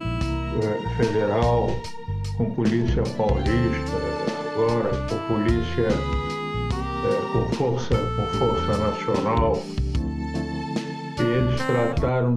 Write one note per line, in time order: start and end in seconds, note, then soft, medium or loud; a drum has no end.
0.00 0.23 C#3 medium
0.00 0.23 F3 medium
0.00 0.22 G#3 medium
0.00 0.23 B3 medium
0.00 0.23 D#4 medium
0.00 0.62 E4 medium
0.05 0.18 A#1 medium
0.21 0.55 C2 medium
0.21 1.57 C3 medium
0.21 1.57 E3 medium
0.21 1.58 G3 medium
0.21 1.58 A#3 medium
0.21 1.58 E4 medium
0.21 2.63 A#4 medium
0.21 2.63 A#5 loud
0.21 kick loud
0.21 closed hi-hat loud
0.62 closed hi-hat medium
0.86 0.99 A#1 medium
1.03 snare medium
1.03 closed hi-hat medium
1.42 1.76 A#1 medium
1.42 kick medium
1.42 closed hi-hat medium
1.67 snare soft
1.84 muted fingered electric bass stroke soft
1.84 closed hi-hat medium
2.08 2.41 G1 medium
2.24 closed hi-hat medium
2.64 3.34 C3 medium
2.64 3.34 E3 medium
2.64 3.34 G3 medium
2.64 3.35 A#3 medium
2.64 3.35 E4 medium
2.64 muted fingered electric bass stroke soft
2.64 snare loud
2.64 closed hi-hat medium
2.77 2.89 A3 medium
2.77 2.89 A4 medium
2.88 3.02 C2 medium
2.88 2.97 A#3 medium
2.88 2.97 A#4 medium
2.88 kick medium
2.97 3.06 C4 medium
2.97 3.05 C5 medium
3.05 3.17 D4 medium
3.05 3.17 D5 medium
3.05 closed hi-hat medium
3.17 3.29 E4 medium
3.17 3.29 E5 medium
3.29 3.43 C2 medium
3.29 3.38 F4 medium
3.29 3.38 F5 medium
3.29 kick medium
3.38 3.46 G4 medium
3.38 3.46 G5 medium
3.45 4.13 D2 loud
3.45 4.82 D3 medium
3.45 4.82 F3 medium
3.45 4.82 A3 medium
3.45 4.83 C4 medium
3.45 3.91 C4 medium
3.45 4.83 E4 medium
3.45 5.45 A4 medium
3.45 5.45 A5 loud
3.45 kick loud
3.45 closed hi-hat medium
3.86 5.12 D4 medium
3.86 closed hi-hat medium
4.28 snare loud
4.28 closed hi-hat medium
4.68 muted fingered electric bass stroke soft
4.68 closed hi-hat medium
4.92 5.05 C2 medium
4.92 snare soft
5.08 5.53 E4 medium
5.08 closed hi-hat medium
5.32 muted fingered electric bass stroke soft
5.49 5.82 E2 medium
5.49 5.93 F4 medium
5.49 kick medium
5.49 closed hi-hat medium
5.89 6.23 C#2 medium
5.89 6.59 D#3 medium
5.89 6.59 G#3 medium
5.89 6.59 B3 medium
5.89 6.59 C#4 medium
5.89 6.60 F4 medium
5.89 6.71 G#4 loud
5.89 6.29 B4 medium
5.89 6.29 B5 medium
5.89 snare loud
5.89 closed hi-hat medium
6.13 kick medium
6.30 closed hi-hat medium
6.54 6.71 A#1 medium
6.70 7.04 C2 medium
6.70 8.06 E3 medium
6.70 8.06 G3 medium
6.70 8.07 A#3 medium
6.70 8.07 C4 medium
6.70 8.07 G4 medium
6.70 7.49 G4 medium
6.70 7.90 A#4 medium
6.70 7.90 A#5 loud
6.70 kick loud
6.70 closed hi-hat loud
7.11 closed hi-hat medium
7.35 7.49 A#1 medium
7.52 snare loud
7.52 closed hi-hat medium
7.92 8.25 A#1 medium
7.92 9.51 A4 loud
7.92 kick medium
7.92 closed hi-hat medium
8.32 8.52 A1 medium
8.32 9.02 E3 medium
8.32 9.02 G3 medium
8.32 9.02 A3 medium
8.32 9.02 D4 medium
8.32 9.03 G4 medium
8.32 9.52 A4 medium
8.32 9.52 A5 medium
8.32 closed hi-hat medium
8.57 8.90 E2 medium
8.73 closed hi-hat medium
9.13 9.83 E3 medium
9.13 9.83 G3 medium
9.13 9.83 A3 medium
9.13 9.83 D4 medium
9.13 9.83 G4 medium
9.13 muted fingered electric bass stroke soft
9.13 snare medium
9.13 closed hi-hat medium
9.37 9.51 D2 medium
9.37 kick medium
9.54 open hi-hat medium
9.78 9.92 C2 medium
9.78 kick medium
9.94 10.62 D2 medium
9.94 10.29 D3 medium
9.94 10.29 F3 medium
9.94 10.29 A3 medium
9.94 10.30 C4 medium
9.94 10.30 E4 medium
9.94 11.94 A4 medium
9.94 11.94 A5 loud
9.94 kick loud
9.94 closed hi-hat medium
10.34 11.70 D3 medium
10.34 11.71 F3 medium
10.34 11.71 A3 medium
10.34 11.71 C4 medium
10.34 11.71 E4 medium
10.34 closed hi-hat medium
10.76 snare medium
10.76 closed hi-hat medium
11.17 11.55 D4 loud
11.17 muted fingered electric bass stroke soft
11.17 closed hi-hat medium
11.40 11.54 C2 medium
11.57 11.94 C4 medium
11.57 closed hi-hat medium
11.93 12.09 D3 medium
11.93 12.01 A#3 medium
11.93 12.09 F4 medium
11.97 12.09 E2 medium
11.97 12.09 A3 medium
11.97 12.09 C4 medium
11.97 12.09 E4 medium
11.97 kick medium
11.97 closed hi-hat medium